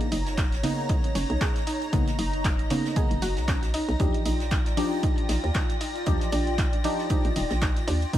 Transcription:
Already playing: D#4 F4 C#5 A#5 A#6
0.01 closed hi-hat
0.12 F#1 D#4, closed hi-hat, open hi-hat, ride
0.22 C#5
0.26 snare, closed hi-hat
0.37 D#4, kick, snare, clap, closed hi-hat
0.52 snare, closed hi-hat
0.63 C#3 A#3 B3 D#4, open hi-hat, ride
0.89 D#4, kick, closed hi-hat
1.04 closed hi-hat
1.15 F#1 C#4, snare, closed hi-hat, open hi-hat, ride
1.30 B1, closed hi-hat
1.41 G#4, kick, snare, clap, closed hi-hat
1.53 A#5, snare, closed hi-hat
1.67 D#4, closed hi-hat, open hi-hat, ride
1.82 closed hi-hat
1.92 B1 C#3 A#3 B3 D#4 D#5, kick, closed hi-hat
2.07 snare, closed hi-hat
2.19 F#1 D#4, closed hi-hat, open hi-hat, ride
2.33 closed hi-hat
2.44 D#4, kick, snare, clap, closed hi-hat
2.59 closed hi-hat
2.70 C#3 A#3 B3 C#4 D#4, closed hi-hat, open hi-hat, ride
2.85 snare
2.96 C#3 A#3 B3 D#4 G#4, kick, closed hi-hat
3.11 F#1, closed hi-hat
3.22 F#1 F#4, snare, closed hi-hat, open hi-hat, ride
3.37 B1, snare, closed hi-hat
3.48 C#4, kick, snare, clap, closed hi-hat
3.63 snare, closed hi-hat
3.73 D#4, closed hi-hat, open hi-hat, ride
3.88 B1, closed hi-hat
3.99 D#2 F3 D4 D#4 F4 G4 D5 G5 A#6, kick, closed hi-hat
4.14 closed hi-hat
4.26 A#1 D#4, closed hi-hat, open hi-hat, ride
4.40 snare, closed hi-hat
4.51 D#4, kick, snare, clap, closed hi-hat
4.59 D5
4.66 snare, closed hi-hat
4.77 F3 D4 D#4 G4, open hi-hat, ride
5.03 D#4, kick, closed hi-hat
5.18 closed hi-hat
5.29 A#1 D#4, snare, closed hi-hat, open hi-hat, ride
5.44 D#2, closed hi-hat
5.54 D#4, kick, snare, clap, closed hi-hat
5.68 G5, snare, closed hi-hat
5.80 D#4, closed hi-hat, open hi-hat, ride
5.95 closed hi-hat
6.06 D#2 F3 D4 D#4 G4, kick, closed hi-hat
6.21 snare, closed hi-hat
6.32 A#1 D4, closed hi-hat, open hi-hat, ride
6.47 closed hi-hat
6.58 D#4, kick, snare, clap, closed hi-hat
6.73 closed hi-hat
6.84 F3 D4 D#4 G4, closed hi-hat, open hi-hat, ride
6.99 snare
7.09 F3 D4 D#4 G4, kick, closed hi-hat
7.25 A#1, closed hi-hat
7.36 D#1 D#4, snare, closed hi-hat, open hi-hat, ride
7.50 A#1, snare, closed hi-hat
7.61 D#4, kick, snare, clap, closed hi-hat
7.76 snare, closed hi-hat
7.88 D#2 D4, closed hi-hat, open hi-hat, ride
8.02 closed hi-hat
8.13 B1 C#3 A#3 B3 D#4 C#5 A#5, kick, closed hi-hat

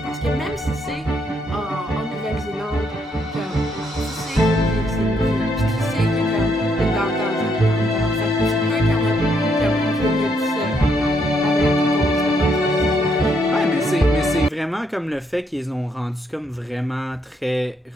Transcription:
Already playing: F#5
0.03 D3 D4 F#4
0.23 D2 D3 D4 A4
0.44 D3 D4 G4
0.63 D2 D4 A4
0.67 D3
0.85 D3 D4 F#4
1.06 D2 D3 D4 A4 F#5, cymbal swell
1.28 D3 D4 G4
1.47 D2 D3 D4 A4
1.68 D3 D4 F#4
1.89 D2 D3 D4 A4
2.11 D3 D4 G4
2.30 D2 D3 D4 A4
2.52 D3 D4 F#4
2.72 D2 D3 D4 A4
2.91 D3 D4 G4
3.11 D2 D3 D4 A4
3.33 D3 D4 F#4
3.51 D2 D3 A4
3.55 D4
3.72 D4 G4
3.76 D3
3.94 D2 D3 D4 A4
4.17 D3 D4 F#4
4.36 A1 A2 E3 A3 C4 A4 C5 E5 A5, taiko, impact
4.58 A2 E4
4.77 A1 A2 C4
4.98 A2 E4
5.17 A1 A2 C4 A4 C5
5.38 A2 E4
5.58 A1 A2 C4, taiko
5.78 A2 D4 E4 D5
5.98 A1 A2 E4 A4 E5
6.18 A2 E4
6.38 A1 A2 C4
6.58 A2 E4
6.78 A1 A2 F#4 A4 F#5
7.39 A2 E4
7.58 A1 A2 E3 C4 E4 A4 C5 E5 A5
7.79 A2 E4
7.99 A1 A2 C4
8.18 A2 E4
8.39 A1 A2 A4
8.60 A2 E4
8.80 A1 A2 C4
8.99 A2 E4
9.19 A1 A2 D4 A4 D5
9.40 A2 E4
9.60 A1 A2 C4
9.80 A2 E4
10.00 A1 A2 C4 A4 C5
10.61 A2 E4
10.80 D2 D3 F#3 A3 D4 A4 D5 F#5 A5, taiko
11.01 D3 F#4
11.20 D2 D3 D4
11.41 D3 F#4
11.61 D2 D3 A4
11.80 F#4
11.85 D3
12.00 D2 D4
12.04 D3
12.20 F#4
12.26 D3
12.39 D2 A4 F#5
12.44 D3 F#4
12.60 F#4
12.65 D3
12.80 D2 D4
12.85 D3
13.01 D3 F#4
13.20 D2 D3 E4 A4 E5
13.81 D3 D4 F#4 D5
13.99 D2 F#3 A3 A4 D5 F#5 A5, taiko
14.04 D3
14.21 D3 F#4
14.42 D2 D3 D4

